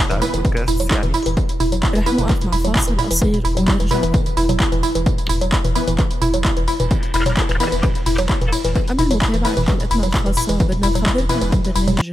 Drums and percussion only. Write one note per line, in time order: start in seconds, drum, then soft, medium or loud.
0.11 closed hi-hat medium
0.11 mid tom medium
0.11 tambourine soft
0.22 open hi-hat loud
0.22 tambourine medium
0.34 closed hi-hat medium
0.34 tambourine soft
0.45 kick loud
0.45 closed hi-hat medium
0.45 mid tom medium
0.45 tambourine soft
0.57 closed hi-hat medium
0.57 tambourine soft
0.68 mid tom medium
0.68 open hi-hat loud
0.68 tambourine medium
0.80 closed hi-hat medium
0.80 tambourine soft
0.91 kick loud
0.91 clap loud
0.91 closed hi-hat medium
0.91 tambourine soft
1.03 closed hi-hat medium
1.03 mid tom medium
1.14 open hi-hat loud
1.14 tambourine medium
1.26 closed hi-hat medium
1.26 mid tom medium
1.26 tambourine soft
1.37 kick loud
1.37 closed hi-hat medium
1.37 tambourine soft
1.49 closed hi-hat medium
1.49 tambourine soft
1.60 mid tom medium
1.60 open hi-hat loud
1.60 tambourine medium
1.72 closed hi-hat medium
1.72 tambourine soft
1.83 kick loud
1.83 clap loud
1.83 closed hi-hat medium
1.83 mid tom medium
1.83 tambourine soft
1.95 closed hi-hat medium
1.95 tambourine soft
2.06 open hi-hat loud
2.06 tambourine medium
2.18 closed hi-hat medium
2.18 mid tom medium
2.18 tambourine soft
2.29 kick loud
2.29 clap medium
2.29 closed hi-hat medium
2.29 tambourine soft
2.41 closed hi-hat medium
2.41 mid tom medium
2.41 tambourine soft
2.52 open hi-hat loud
2.52 tambourine medium
2.65 closed hi-hat medium
2.65 tambourine soft
2.75 kick loud
2.75 clap loud
2.75 closed hi-hat medium
2.75 mid tom medium
2.75 tambourine soft
2.88 closed hi-hat medium
2.99 mid tom medium
2.99 open hi-hat loud
2.99 tambourine medium
3.11 closed hi-hat medium
3.11 tambourine soft
3.22 kick loud
3.22 closed hi-hat medium
3.22 tambourine soft
3.34 closed hi-hat medium
3.34 mid tom medium
3.45 open hi-hat loud
3.45 tambourine medium
3.57 closed hi-hat medium
3.57 mid tom medium
3.57 tambourine soft
3.68 kick loud
3.68 clap loud
3.68 closed hi-hat medium
3.68 tambourine soft
3.80 closed hi-hat medium
3.80 tambourine soft
3.91 mid tom loud
3.91 open hi-hat loud
3.91 tambourine medium
4.03 closed hi-hat medium
4.03 tambourine soft
4.14 kick loud
4.14 closed hi-hat medium
4.14 mid tom medium
4.14 tambourine soft
4.26 closed hi-hat medium
4.26 tambourine soft
4.37 open hi-hat loud
4.37 tambourine medium
4.49 closed hi-hat medium
4.49 mid tom medium
4.49 tambourine soft
4.60 kick loud
4.60 clap loud
4.60 closed hi-hat medium
4.60 tambourine soft
4.72 closed hi-hat medium
4.72 mid tom medium
4.83 open hi-hat loud
4.83 tambourine medium
4.95 closed hi-hat medium
4.95 tambourine soft
5.06 kick loud
5.06 closed hi-hat medium
5.06 mid tom loud
5.06 tambourine soft
5.18 closed hi-hat medium
5.18 tambourine soft
5.29 mid tom medium
5.29 open hi-hat loud
5.29 tambourine medium
5.41 closed hi-hat medium
5.41 tambourine soft
5.52 kick loud
5.52 clap loud
5.52 closed hi-hat medium
5.52 tambourine soft
5.64 closed hi-hat medium
5.64 mid tom loud
5.64 tambourine soft
5.75 open hi-hat loud
5.75 tambourine medium
5.88 closed hi-hat medium
5.88 mid tom medium
5.88 tambourine soft
5.99 kick loud
5.99 clap medium
5.99 closed hi-hat medium
5.99 tambourine soft
6.11 closed hi-hat medium
6.11 tambourine soft
6.22 mid tom loud
6.22 open hi-hat loud
6.22 tambourine medium
6.34 closed hi-hat medium
6.34 tambourine soft
6.45 kick loud
6.45 clap loud
6.45 closed hi-hat medium
6.45 mid tom medium
6.45 tambourine soft
6.57 closed hi-hat medium
6.68 open hi-hat loud
6.68 tambourine medium
6.80 closed hi-hat medium
6.80 mid tom loud
6.80 tambourine soft
6.91 kick loud
6.91 closed hi-hat medium
6.91 mid tom medium
6.91 tambourine soft
7.03 closed hi-hat medium
7.14 open hi-hat loud
7.14 ride medium
7.14 tambourine medium
7.26 closed hi-hat medium
7.26 mid tom loud
7.26 tambourine soft
7.37 kick loud
7.37 clap loud
7.37 closed hi-hat medium
7.37 tambourine soft
7.49 closed hi-hat medium
7.49 mid tom medium
7.49 tambourine soft
7.60 open hi-hat loud
7.60 ride medium
7.60 tambourine medium
7.72 closed hi-hat medium
7.72 tambourine soft
7.83 kick loud
7.83 closed hi-hat medium
7.83 mid tom loud
7.83 tambourine soft
7.95 closed hi-hat medium
7.95 tambourine soft
8.06 mid tom medium
8.06 open hi-hat loud
8.06 ride medium
8.06 tambourine medium
8.18 closed hi-hat medium
8.18 tambourine soft
8.29 kick loud
8.29 clap loud
8.29 closed hi-hat medium
8.29 tambourine soft
8.41 closed hi-hat medium
8.41 mid tom loud
8.52 open hi-hat loud
8.52 ride medium
8.52 tambourine medium
8.65 closed hi-hat medium
8.65 mid tom medium
8.65 tambourine soft
8.75 kick loud
8.75 closed hi-hat medium
8.75 tambourine soft
8.88 closed hi-hat medium
8.88 tambourine soft
8.99 mid tom medium
8.99 open hi-hat loud
8.99 ride medium
8.99 tambourine medium
9.11 closed hi-hat medium
9.11 tambourine soft
9.22 kick loud
9.22 clap loud
9.22 closed hi-hat medium
9.22 mid tom medium
9.22 tambourine soft
9.34 closed hi-hat medium
9.34 tambourine soft
9.45 open hi-hat loud
9.45 ride medium
9.45 tambourine medium
9.57 closed hi-hat medium
9.57 mid tom loud
9.57 tambourine soft
9.68 kick loud
9.68 clap medium
9.68 closed hi-hat medium
9.68 tambourine soft
9.80 closed hi-hat medium
9.80 mid tom medium
9.80 tambourine soft
9.91 open hi-hat loud
9.91 ride medium
9.91 tambourine medium
10.03 closed hi-hat medium
10.03 tambourine soft
10.14 kick loud
10.14 clap loud
10.14 closed hi-hat medium
10.14 mid tom medium
10.14 tambourine soft
10.26 closed hi-hat medium
10.37 mid tom medium
10.37 open hi-hat loud
10.37 ride medium
10.37 tambourine medium
10.49 closed hi-hat medium
10.49 tambourine soft
10.60 kick loud
10.60 closed hi-hat medium
10.60 tambourine soft
10.72 closed hi-hat medium
10.72 mid tom medium
10.83 open hi-hat loud
10.83 ride medium
10.83 tambourine medium
10.95 closed hi-hat medium
10.95 mid tom medium
10.95 tambourine soft
11.06 kick loud
11.06 clap loud
11.06 closed hi-hat medium
11.06 tambourine soft
11.18 closed hi-hat medium
11.18 tambourine soft
11.29 mid tom medium
11.29 open hi-hat loud
11.29 ride medium
11.29 tambourine medium
11.41 closed hi-hat medium
11.41 tambourine soft
11.52 kick loud
11.52 closed hi-hat medium
11.52 mid tom medium
11.52 tambourine soft
11.65 closed hi-hat medium
11.65 tambourine soft
11.76 open hi-hat loud
11.76 ride medium
11.76 tambourine medium
11.88 closed hi-hat medium
11.88 mid tom medium
11.88 tambourine soft